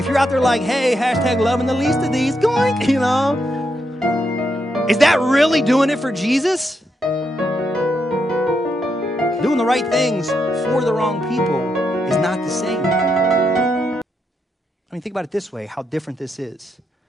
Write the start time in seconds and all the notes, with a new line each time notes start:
Already playing: F#2 A#4
0.06 C#5
0.42 F#3 A#3 D#4 D#5
1.13 F#2 F#3 A#3 C#4 E5
1.85 B2 D#3 B3 D#4 F#5
2.56 G#2 G#5
3.29 D#3 B3 D#4
4.02 A#2 F#3 A#3 D#4 F5
4.38 D#5
4.75 A#2 G#3 A#3 F4 D5
5.12 D5
5.51 D#3 A#3 F#4 D#5
7.02 D#3 D#5
7.22 A#3
7.39 F#3 C#5
7.59 F#4
7.75 D#3 B4
7.94 A#3
8.11 F#3 A#4
8.29 F#4 B4
8.47 F3 A#4
8.65 D4
8.82 A#3 D5
9.02 G#4
9.19 F3 F5
9.39 D4
9.57 A#3
9.75 G#4
9.91 D#3 D#5
10.11 D#4
10.28 A#3 C#5
10.47 F#4
10.65 D#3 B4
10.83 D#4
11.00 A#3 A#4
11.21 F#4
11.38 F#3 A#4
11.57 D#4
11.75 A#3 C#5
11.94 F#4
12.11 F#3 D#5
12.30 D#4
12.48 A#3
12.66 F#4
12.84 F#3 E5
12.91 F#5
12.99 C#4 E5
13.07 F#5
13.16 E5
13.21 A#3 F#5
13.31 E5
13.38 F#4
13.55 B3 F#5
13.75 D#4
13.93 B3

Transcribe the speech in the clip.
If you're out there like, hey, hashtag loving the least of these, going, you know, is that really doing it for Jesus? Doing the right things for the wrong people is not the same. I mean, think about it this way how different this is.